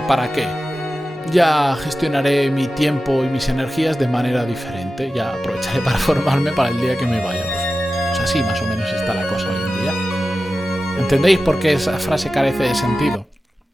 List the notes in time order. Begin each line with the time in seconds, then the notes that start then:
Already playing: D#3 F#4 C5 G#5
0.23 D#3 A#4 F#5
0.72 F#4 G#4
1.21 C#3 A#4 C#5
1.70 F#4
2.20 C#3
2.69 F#4
3.18 C#3 F4
3.67 F4
4.14 C#3
4.63 F4
5.10 F#2 C#5
5.33 A#4
5.56 B4 C#5 D#6
5.81 A#4
6.04 A#4 C#5 C#6
6.29 A#4
6.53 C#5
6.79 A#4
7.03 F2 D#5 F5 A#6
7.27 C#5
7.49 C#5 F5
7.71 C#5
7.92 F5 G#6
8.12 C#5
8.34 F5
8.56 C#5
8.78 F#2 C#5 D#5 F#6
9.02 A#4
9.22 C#5
9.46 A#4
9.67 B4 C#5 D#6
9.90 A#4
10.10 C#5 C#6
10.34 A#4
10.54 A#4 C#5
10.76 A#4
10.96 G#4 C#5
11.18 A#4
11.39 F#4 C#5
11.60 A#4
11.80 C#5
12.02 A#4
12.22 C#2 F4
12.42 G#4
12.65 F4 B5
12.86 G#4
13.07 F4 A#5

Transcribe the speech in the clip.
¿para qué? Ya gestionaré mi tiempo y mis energías de manera diferente, ya aprovecharé para formarme para el día que me vaya. Pues, pues así más o menos está la cosa hoy en día. ¿Entendéis por qué esa frase carece de sentido?